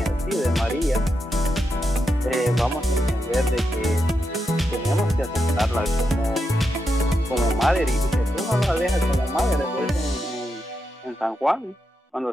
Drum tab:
CC |----------------|----------------|----------------|----------------|
HH |x-o-x-o-x-o-x-o-|x-o-x-o-x-o-x-o-|x-o-x-o-x-o-x-o-|x-o-x-o-x-o-x-o-|
SH |xxxxxxxxxxxxxxxx|xxxxxxxxxxxxxxxx|xxxxxxxxxxxxxxxx|xxxxxxxxxxxxxxxx|
CP |----x-------x---|----x-------x---|----x-------x---|----x-------x---|
SD |----o-------o---|----o-------o---|----o-------o---|----o-------o---|
BD |o---o---o---o---|o---o---o---o---|o---o---o---o---|o---o---o---o---|

CC |--------------x-|----------------|
HH |x-o-x-o-x-o-----|----------------|
SH |xxxxxxxxxxxx----|----------------|
CP |----x-----------|----------------|
SD |----o-----------|----------------|
BD |o---o---o-----o-|----------------|